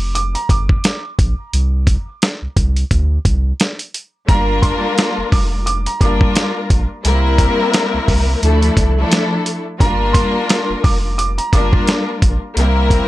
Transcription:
Already playing: sub bass F1, upright piano D6
0.15 upright piano D6, closed hi-hat
0.35 upright piano A#5, closed hi-hat
0.49 sub bass G1, upright piano D6, kick, closed hi-hat
0.69 kick
0.84 snare, closed hi-hat
1.19 sub bass A#1, kick, closed hi-hat
1.53 sub bass C2, closed hi-hat
1.87 kick, closed hi-hat
2.22 snare, closed hi-hat
2.42 sub bass C2
2.57 sub bass C2, kick, closed hi-hat
2.76 closed hi-hat
2.91 sub bass D2, kick, closed hi-hat
3.25 sub bass C2, kick, closed hi-hat
3.60 snare, closed hi-hat
3.79 closed hi-hat
3.94 closed hi-hat
4.27 sub bass G1, string section G3 A#3 D4 F4 A#4, upright piano A#5, kick, closed hi-hat
4.62 upright piano C6, kick, closed hi-hat
4.98 snare, closed hi-hat
5.17 sub bass F1
5.32 sub bass F1, upright piano D6, kick, open hi-hat
5.66 upright piano D6, closed hi-hat
5.86 upright piano A#5, closed hi-hat
6.00 sub bass G1, string section G3 A#3 D4 F4 A#4, upright piano D6, kick, closed hi-hat
6.21 kick
6.35 snare, closed hi-hat
6.70 sub bass A#1, kick, closed hi-hat
7.04 sub bass C2, string section G3 A#3 C4 E4 A#4, closed hi-hat
7.38 kick, closed hi-hat
7.74 snare, closed hi-hat
7.94 sub bass C2
8.08 sub bass C2, kick, open hi-hat
8.41 sub bass D2, string section F3 A3 D4 E4 A4, closed hi-hat
8.62 closed hi-hat
8.77 sub bass C2, kick, closed hi-hat
8.97 string section F3 A3 D4 E4 A4
9.12 snare, closed hi-hat
9.46 closed hi-hat
9.79 sub bass G1, string section G3 A#3 D4 F4 A#4, upright piano A#5, kick, closed hi-hat
10.13 upright piano C6, kick, closed hi-hat
10.49 snare, closed hi-hat
10.69 sub bass F1
10.84 sub bass F1, upright piano D6, kick, open hi-hat
11.18 upright piano D6, closed hi-hat
11.38 upright piano A#5, closed hi-hat
11.52 sub bass G1, string section G3 A#3 D4 F4 A#4, upright piano D6, kick, closed hi-hat
11.73 kick
11.87 snare, closed hi-hat
12.22 sub bass A#1, kick, closed hi-hat
12.56 sub bass C2, string section G3 A#3 C4 E4 A#4, closed hi-hat
12.90 kick, closed hi-hat

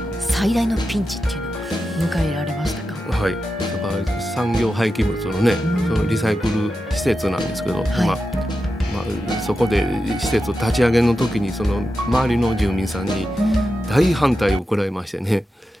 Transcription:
Already playing: lead electric guitar A#4
0.11 fingered electric bass A#1, clean electric guitar D#2 A#2, closed hi-hat
0.29 fingered electric bass B1, clean electric guitar D#2 A#2, kick, snare, closed hi-hat
0.59 clean electric guitar D#2 A#2, closed hi-hat
0.76 fingered electric bass B1, clean electric guitar D#2 C3, kick, snare, closed hi-hat
1.06 clean electric guitar D#2 A#2, snare, closed hi-hat
1.23 fingered electric bass A#1, clean electric guitar A#2 F3, lead electric guitar A#4, kick, closed hi-hat
1.53 clean electric guitar A#2 F3, lead electric guitar C#5, closed hi-hat
1.70 fingered electric bass F2, clean electric guitar A#2 G3, snare, closed hi-hat
2.00 fingered electric bass F2, clean electric guitar A#2 F3, lead electric guitar C#5, closed hi-hat
2.18 fingered electric bass F#2, clean electric guitar A#2 F3, lead electric guitar D5, kick, snare, closed hi-hat
2.47 clean electric guitar A#2 F3, lead electric guitar F5, closed hi-hat
2.64 fingered electric bass G#2, clean electric guitar A#2 G3, kick, snare, closed hi-hat
2.94 clean electric guitar A#2 F3, closed hi-hat
3.11 fingered electric bass A#1, clean electric guitar A#2 F3, lead electric guitar A#4, kick, closed hi-hat
3.41 clean electric guitar A#2 F3, lead electric guitar D5, closed hi-hat
3.59 fingered electric bass F2, clean electric guitar A#2 G3, snare, closed hi-hat
3.89 fingered electric bass F2, clean electric guitar A#2 F3, lead electric guitar D5, closed hi-hat
4.07 fingered electric bass F#2, clean electric guitar A#2 F3, lead electric guitar F5, kick, snare, closed hi-hat
4.36 clean electric guitar A#2 F3, lead electric guitar G#5, closed hi-hat
4.54 fingered electric bass G#2, clean electric guitar A#2 G3, kick, snare, closed hi-hat
4.83 clean electric guitar A#2 F3, closed hi-hat
5.01 fingered electric bass G#1, clean electric guitar G#2 D#3, lead electric guitar G#4, kick, closed hi-hat
5.30 clean electric guitar G#2 D#3, lead electric guitar A#4, snare, closed hi-hat
5.48 fingered electric bass D#2, clean electric guitar G#2 F3, snare, closed hi-hat
5.77 fingered electric bass D#2, clean electric guitar G#2 D#3, lead electric guitar A#4, closed hi-hat
5.96 fingered electric bass F2, clean electric guitar G#2 D#3, kick, closed hi-hat
6.26 clean electric guitar G#2 D#3, lead electric guitar G#4, closed hi-hat
6.41 fingered electric bass F#2, clean electric guitar G#2 F3, lead electric guitar B4, kick, snare, closed hi-hat
6.70 clean electric guitar G#2 D#3, lead electric guitar C#5
6.74 closed hi-hat
6.87 fingered electric bass D#1, clean electric guitar D#2 A#2, lead electric guitar D#5, kick, closed hi-hat
7.19 clean electric guitar D#2 A#2, closed hi-hat
7.38 fingered electric bass A#1, clean electric guitar D#2 C3, snare, closed hi-hat
7.67 fingered electric bass A#1, clean electric guitar D#2 A#2, closed hi-hat
7.72 upright piano G#5
7.85 fingered electric bass B1, clean electric guitar D#2 A#2, kick, snare, closed hi-hat
8.04 upright piano F#5
8.15 clean electric guitar D#2 A#2, closed hi-hat
8.20 upright piano G#5
8.33 fingered electric bass C#2, clean electric guitar D#2 C3, kick, high tom
8.37 upright piano D#5
8.49 snare
8.62 clean electric guitar D#2 A#2, kick
8.80 fingered electric bass D#1, clean electric guitar D#2 A#2, kick, crash
9.10 clean electric guitar D#2 A#2, closed hi-hat
9.26 fingered electric bass A#1, clean electric guitar D#2 C3, upright piano F5, snare, closed hi-hat
9.30 upright piano F#5
9.46 upright piano G#5
9.57 fingered electric bass A#1, clean electric guitar D#2 A#2, closed hi-hat
9.61 upright piano F#5
9.73 fingered electric bass B1, clean electric guitar D#2 A#2, upright piano F5, kick, closed hi-hat
9.78 upright piano F#5
9.93 upright piano G#5
10.04 clean electric guitar D#2 A#2, snare, closed hi-hat
10.10 upright piano F#5
10.21 fingered electric bass C#2, clean electric guitar D#2 C3, upright piano F5, kick, snare, closed hi-hat
10.26 upright piano F#5
10.42 upright piano G#5
10.51 clean electric guitar D#2 A#2, snare, closed hi-hat
10.57 upright piano F#5
10.69 fingered electric bass D#1, clean electric guitar D#2 A#2, upright piano D#5, kick, closed hi-hat
10.73 upright piano F#5
10.99 clean electric guitar D#2 A#2, snare, closed hi-hat
11.17 fingered electric bass A#1, clean electric guitar D#2 C3, snare, closed hi-hat
11.46 fingered electric bass A#1, clean electric guitar D#2 A#2, closed hi-hat
11.64 fingered electric bass B1, clean electric guitar D#2 A#2, kick, closed hi-hat
11.94 clean electric guitar D#2 A#2, snare, closed hi-hat
11.99 upright piano C#6
12.11 fingered electric bass C#2, clean electric guitar D#2 C3, upright piano A#5, kick, snare, closed hi-hat
12.29 upright piano G#5
12.41 clean electric guitar D#2 A#2, upright piano F5, snare, closed hi-hat
12.46 upright piano F#5
12.59 fingered electric bass D#1, clean electric guitar D#2 A#2, kick, closed hi-hat
12.89 clean electric guitar D#2 A#2, snare, closed hi-hat
13.06 fingered electric bass A#1, clean electric guitar D#2 C3, upright piano D#5, snare, closed hi-hat
13.23 upright piano C#5
13.37 fingered electric bass A#1, clean electric guitar D#2 A#2, upright piano D#5, closed hi-hat
13.51 fingered electric bass B1, clean electric guitar D#2 A#2, upright piano D5, kick, closed hi-hat
13.56 upright piano D#5
13.84 clean electric guitar D#2 A#2, closed hi-hat
14.01 fingered electric bass C#2, clean electric guitar D#2 C3, kick, snare, closed hi-hat
14.31 clean electric guitar D#2 A#2, closed hi-hat
14.46 fingered electric bass D#1, clean electric guitar D#2 A#2, upright piano F5, kick, closed hi-hat
14.51 upright piano F#5

